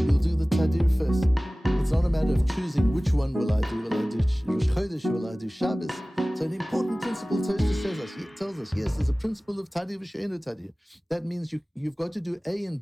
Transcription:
0.09 0.46 C#2 medium
0.09 kick medium
0.51 0.76 D#2 medium
0.51 0.63 F#3 medium
0.51 0.63 A#3 medium
0.51 0.63 D#4 medium
0.51 0.63 F#4 medium
0.51 closed hi-hat medium
0.80 1.17 B1 loud
0.80 kick loud
1.08 1.19 F#3 medium
1.08 1.19 B3 medium
1.08 1.20 C#4 medium
1.08 1.20 F#4 loud
1.22 1.35 B1 medium
1.22 kick loud
1.37 cross-stick loud
1.64 1.90 F#1 loud
1.64 1.76 F#3 medium
1.64 1.76 B3 medium
1.64 1.76 C#4 medium
1.64 1.76 F#4 loud
1.64 cross-stick medium
1.93 2.43 F#1 loud
1.93 kick loud
2.21 2.32 F#3 medium
2.21 2.33 A#3 medium
2.21 2.33 C#4 medium
2.21 2.33 F#4 medium
2.36 kick medium
2.50 cross-stick medium
2.77 2.90 G#1 medium
2.77 2.89 F#3 medium
2.77 2.89 A#3 medium
2.77 2.89 C#4 medium
2.77 2.89 F#4 medium
2.77 kick medium
3.06 kick loud
3.34 3.46 G#3 medium
3.34 3.46 B3 medium
3.34 3.46 D#4 medium
3.34 3.46 G#4 medium
3.49 kick loud
3.63 cross-stick loud
3.91 4.02 G#3 medium
3.91 4.02 B3 medium
3.91 4.03 D#4 medium
3.91 4.03 G#4 loud
3.91 cross-stick medium
4.20 kick loud
4.47 4.59 F#3 medium
4.47 4.59 A#3 medium
4.47 4.59 D#4 medium
4.47 4.59 F#4 loud
4.62 kick medium
5.04 5.15 F#3 medium
5.04 5.16 A#3 medium
5.04 5.16 D#4 medium
5.04 5.16 F#4 medium
5.60 5.72 F#3 medium
5.60 5.72 B3 medium
5.60 5.72 C#4 medium
5.60 5.72 F#4 medium
5.89 cross-stick medium
6.17 6.29 F#3 medium
6.17 6.29 B3 medium
6.17 6.29 C#4 medium
6.17 6.29 F#4 medium
6.17 cross-stick medium
6.60 cross-stick medium
6.73 6.85 F#3 medium
6.73 6.85 A#3 medium
6.73 6.85 C#4 medium
6.73 6.86 F#4 loud
6.88 7.02 E4 medium
6.88 7.02 G#4 medium
7.03 7.15 F#4 medium
7.03 7.16 A#4 medium
7.03 cross-stick medium
7.17 7.57 D#4 medium
7.17 7.57 F#4 medium
7.30 7.42 F#3 medium
7.30 7.42 A#3 medium
7.30 7.42 C#4 medium
7.30 7.42 F#4 medium
7.57 11.30 G#3 medium
7.57 11.31 B3 medium
7.57 11.32 D#4 medium
7.57 11.32 G#4 medium
7.57 kick loud
7.57 crash medium
8.72 mid tom medium
8.86 floor tom medium
9.01 kick medium

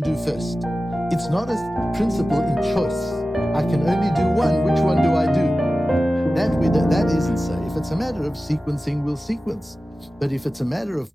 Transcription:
0.02 1.73 A#1 soft
0.02 0.64 D5 medium
0.35 0.83 F3 soft
0.64 1.12 A#4 soft
0.64 0.94 G5 medium
0.92 1.39 F4 soft
0.92 1.49 F5 medium
1.24 1.67 A#4 soft
1.49 1.78 F4 soft
1.49 1.77 A5 medium
1.76 3.34 A#1 medium
1.76 2.31 G5 medium
2.05 2.48 G3 soft
2.30 2.75 A#4 soft
2.30 2.58 F5 medium
2.57 3.01 G4 soft
2.57 3.37 D#5 medium
2.85 3.27 A#4 soft
3.11 3.38 G4 soft
3.35 4.13 A#1 medium
3.35 3.88 D5 medium
3.63 4.06 F3 soft
3.88 4.14 A#3 soft
3.88 4.14 A#4 soft
3.88 4.15 G5 medium
4.15 4.97 D#2 medium
4.15 4.42 F5 medium
4.42 4.88 D#3 medium
4.42 4.70 D#5 medium
4.69 4.96 A#3 soft
4.69 4.96 G4 soft
4.69 4.98 G5 medium
4.95 5.86 F2 medium
4.95 5.28 F5 medium
5.27 5.78 D3 medium
5.27 5.58 D#5 medium
5.59 5.88 A#3 soft
5.59 5.88 F4 soft
5.59 5.91 D5 medium
5.89 6.54 F2 medium
5.89 7.02 C5 medium
6.25 6.88 D#3 soft
6.47 9.88 A#1 medium
6.56 9.96 F2 soft
6.65 10.06 F3 soft
6.65 6.99 A3 soft
6.65 6.92 F4 soft
6.74 10.15 A#3 soft
6.84 10.24 D4 soft
6.93 10.34 F4 soft
7.01 10.42 A#4 medium

